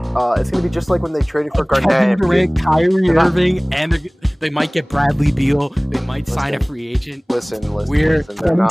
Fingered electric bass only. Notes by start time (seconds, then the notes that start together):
Already playing: A#1
0.36 C2
0.54 A#1
0.88 C2
1.55 muted fingered electric bass stroke
1.72 D2
2.23 D#2
3.07 C2
3.24 D2
3.57 C2
4.93 A1
5.26 A#1
5.77 C2
5.94 A#1
6.27 C2
7.63 F1